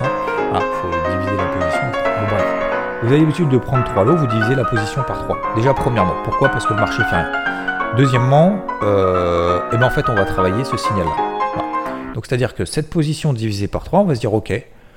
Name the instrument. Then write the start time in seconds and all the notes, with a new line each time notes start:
grand piano
0.04 G#1 G#2 C5
0.27 A#4
0.38 F#3 C4 D#4 G#4
0.60 C5
0.72 D#2 D#3
0.92 C5
1.05 F#3 C4 D#4 D#5
1.27 C5
1.38 C#2 C#3 C#5
1.61 D#5
1.73 F3 B3 C#4 F5
1.93 C#5
2.05 F#1 F#2 F#3 A#3 C#4 E5
2.28 C#5
2.39 F#1 F#2 F#3 A#3 C#4 D#5
2.61 C#5
2.72 B1 B2 B4
3.06 F#1 F#2
3.41 F#3 B3 D#4
3.74 B1 B2 E5 E6
3.96 C#5 C#6
4.07 B1 B2 D#5 D#6
4.29 E5 E6
4.41 F#3 B3 D#4 F#5 F#6
4.63 D#5 D#6
4.76 D#2 D#3 G5 G6
4.98 D#5 A#5 D#6
5.10 G3 C#4 D#4
5.33 C#5 C#6
5.43 G#1 G#2 C5 C6
5.66 A#5
5.77 D#1 D#2 G#4 G#5
5.98 C5 G#5 C6
6.10 G#3 D#4 F#4
6.32 C5 C6
6.44 G#1 G#2 F#5 F#6
6.65 D#5 D#6
6.78 C#2 C#3 F5 F6
7.00 F#5 F#6
7.13 B3 C#4 G#4 G#5 G#6
7.33 F5 F6
7.46 F#1 F#2 G5 G6
7.68 F#5 F#6
7.80 A#3 C#4 E4 C#5 C#6
8.04 D#6
8.14 F#1 F#2 C#5 A#5 C#6
8.49 A#3 C#4 F#4
8.68 B4 B5
8.81 C#2 C#3 C#5 C#6
9.02 D#5 D#6
9.14 A#1 A#2 E5 E6
9.37 C#5 C#6
9.48 B1 B2 D#5 D#6
9.70 E5 E6
9.81 B3 F#4 F#5 F#6
10.04 D#5 D#6
10.17 D#2 D#3 G5 G6
10.38 D#5 A#5 D#6
10.50 A#3 C#4 G4
10.72 C#5 C#6
10.84 G#1 G#2 C5 C6
11.07 A#5
11.17 G#3 D#4 F#4 G#4 G#5
11.40 C5 G#5 C6
11.53 D#2 D#3
11.73 C5 C6
11.85 C2 C3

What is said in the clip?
Hein. Voilà, faut diviser la position, etc. Bon bref, vous avez l'habitude de prendre trois lots, vous divisez la position par trois. Déjà premièrement, pourquoi? Parce que le marché fait rien. Deuxièmement, euh, eh ben en fait, on va travailler ce signal-là. Donc, c'est-à-dire que cette position divisée par 3, on va se dire, OK,